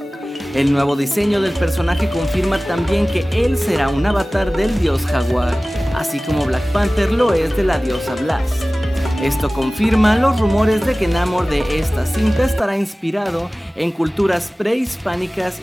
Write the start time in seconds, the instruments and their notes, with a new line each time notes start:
Already playing: ambient pad C4 D4 A4 D5 F#5
0.01 synth arpeggio sound D5
0.12 synth arpeggio sound E4, ambient pad B4, claves
0.23 synth arpeggio sound G4
0.35 synth arpeggio sound D4, closed hi-hat, claves
0.45 synth arpeggio sound F#4
0.57 synth arpeggio sound D4, ambient pad E5, closed hi-hat
0.67 synth arpeggio sound D4, closed hi-hat, claves
0.80 closed hi-hat
0.89 claves
1.02 synth arpeggio sound C4, closed hi-hat
1.11 synth arpeggio sound E4, closed hi-hat
1.24 synth arpeggio sound A4, closed hi-hat, claves
1.26 claves
1.30 synth arpeggio sound C4, claves
1.33 claves
1.37 claves
1.41 claves
1.46 synth arpeggio sound D5, closed hi-hat, claves
1.55 sub bass D2, synth arpeggio sound D4, ambient pad D4, soft synth lead C#5, closed hi-hat, claves
1.68 closed hi-hat
1.77 kick, claves
1.80 ambient pad F#5, claves
1.84 claves
1.87 ambient pad A4, claves
1.90 synth arpeggio sound D4, claves
1.92 claves
1.95 claves
1.97 soft synth lead D5, cross-stick, closed hi-hat, claves
2.12 closed hi-hat, claves
2.14 closed hi-hat
2.17 closed hi-hat
2.19 sub bass A1, closed hi-hat
2.22 synth arpeggio sound D5, closed hi-hat
2.25 closed hi-hat
2.28 closed hi-hat
2.31 sub bass A1, synth arpeggio sound D5, kick, closed hi-hat, claves
2.44 soft synth lead D5, synth arpeggio sound D5, closed hi-hat
2.56 synth arpeggio sound E4, claves
2.61 closed hi-hat
2.66 synth arpeggio sound G#4
2.78 sub bass D2, synth arpeggio sound D4, kick, cross-stick, closed hi-hat
2.84 synth arpeggio sound F#4, soft synth lead C#5, cross-stick, closed hi-hat, claves
2.92 cross-stick
3.00 synth arpeggio sound D4
3.10 sub bass E2, synth arpeggio sound D4, claves
3.32 ambient pad E4, soft synth lead G#4, kick, closed hi-hat, claves
3.44 synth arpeggio sound D4, closed hi-hat
3.76 synth arpeggio sound D5, kick, cross-stick, closed hi-hat
3.86 ambient pad D5, synth arpeggio sound D5, closed hi-hat, claves
3.97 sub bass B1, soft synth lead A4, synth arpeggio sound D5, ambient pad G#5
4.10 sub bass B1, synth arpeggio sound E4, claves
4.20 synth arpeggio sound G#4, soft synth lead B4, closed hi-hat
4.32 synth arpeggio sound D4, kick, closed hi-hat
4.42 sub bass E1, synth arpeggio sound F#4, claves
4.54 synth arpeggio sound D4, cross-stick, closed hi-hat
4.57 closed hi-hat
4.59 closed hi-hat
4.62 closed hi-hat
4.64 synth arpeggio sound D4, closed hi-hat, claves
4.67 closed hi-hat
4.70 closed hi-hat
4.73 kick, closed hi-hat
4.76 sub bass E2, closed hi-hat
4.86 claves
4.99 synth arpeggio sound D4
5.08 sub bass D2, ambient pad D4, soft synth lead D5, closed hi-hat
5.20 closed hi-hat, claves
5.22 closed hi-hat
5.24 closed hi-hat
5.26 closed hi-hat
5.28 synth arpeggio sound D5, kick, closed hi-hat
5.43 synth arpeggio sound D5, claves
5.52 synth arpeggio sound D5, soft synth lead E5, cross-stick, closed hi-hat
5.65 synth arpeggio sound E4, ambient pad A4, closed hi-hat, claves
5.67 closed hi-hat
5.69 closed hi-hat
5.70 closed hi-hat
5.73 sub bass A1, synth arpeggio sound G#4, kick, closed hi-hat
5.80 kick
5.87 sub bass A1, synth arpeggio sound D4, kick
5.92 kick
5.96 synth arpeggio sound F#4, soft synth lead E5, claves
6.09 synth arpeggio sound D4
6.18 synth arpeggio sound D4, closed hi-hat, claves
6.21 claves
6.24 closed hi-hat, claves
6.26 claves
6.28 sub bass D2, kick, claves
6.37 soft synth lead D5, kick, closed hi-hat, claves
6.45 kick
6.53 synth arpeggio sound D4, closed hi-hat
6.63 sub bass C2
6.75 kick, claves
6.84 ambient pad C4, soft synth lead A4, synth arpeggio sound D5, closed hi-hat
6.97 synth arpeggio sound D5, closed hi-hat, claves
6.99 claves
7.01 claves
7.03 ambient pad G4, claves
7.05 synth arpeggio sound D5, claves
7.14 ambient pad E5
7.19 synth arpeggio sound E4, ambient pad D5, claves
7.22 claves
7.24 claves
7.29 synth arpeggio sound G4, kick, cross-stick, closed hi-hat, claves
7.35 closed hi-hat, claves
7.41 synth arpeggio sound D4
7.51 sub bass G1, synth arpeggio sound F#4, soft synth lead B4, claves
7.63 sub bass G1, synth arpeggio sound D4
7.73 synth arpeggio sound D4, soft synth lead C5, kick, closed hi-hat, claves
7.85 closed hi-hat
7.95 claves
8.07 synth arpeggio sound C4, cross-stick, closed hi-hat
8.17 synth arpeggio sound E4, closed hi-hat
8.29 synth arpeggio sound A4, kick, closed hi-hat, claves
8.31 claves
8.33 claves
8.37 sub bass C2, synth arpeggio sound C4, claves
8.51 synth arpeggio sound D5, closed hi-hat
8.61 sub bass D2, ambient pad D4, soft synth lead C#5, synth arpeggio sound D5, closed hi-hat, claves
8.73 synth arpeggio sound E4, closed hi-hat
8.83 synth arpeggio sound G#4, kick, claves
8.96 synth arpeggio sound D4, ambient pad F#5, shaker
9.05 synth arpeggio sound F#4, soft synth lead A5, cross-stick, closed hi-hat
9.18 synth arpeggio sound D4, closed hi-hat, claves
9.23 ambient pad A4
9.27 sub bass A1, synth arpeggio sound D4
9.40 sub bass A1, kick, claves
9.49 soft synth lead G#5, closed hi-hat
9.62 synth arpeggio sound D4, closed hi-hat, claves, shaker
9.84 sub bass D2, kick, cross-stick
9.94 synth arpeggio sound D5, soft synth lead F#5, closed hi-hat, claves
10.06 synth arpeggio sound D5, closed hi-hat
10.16 sub bass E2, synth arpeggio sound D5, claves
10.28 synth arpeggio sound E4
10.38 ambient pad E4, synth arpeggio sound G#4, soft synth lead E5, kick, closed hi-hat, claves
10.50 synth arpeggio sound D4, closed hi-hat
10.58 synth arpeggio sound F#4, ambient pad D5
10.72 synth arpeggio sound D4, claves, shaker
10.74 claves
10.76 claves
10.78 synth arpeggio sound D4, soft synth lead C#5, kick, cross-stick, closed hi-hat, claves
10.94 closed hi-hat, claves
11.04 sub bass B1, soft synth lead B4
11.16 sub bass B1, synth arpeggio sound D4, ambient pad G#5, claves
11.26 closed hi-hat, shaker
11.38 kick, closed hi-hat
11.48 sub bass E1, synth arpeggio sound D5
11.60 synth arpeggio sound D5, cross-stick, closed hi-hat
11.70 synth arpeggio sound D5, closed hi-hat, claves
11.82 sub bass E2, synth arpeggio sound E4, kick, closed hi-hat
11.92 synth arpeggio sound G#4
12.05 synth arpeggio sound D4
12.14 sub bass D2, ambient pad D4, synth arpeggio sound F#4, soft synth lead C#5, closed hi-hat
12.26 synth arpeggio sound D4, closed hi-hat, claves
12.36 synth arpeggio sound D4, kick
12.49 claves, shaker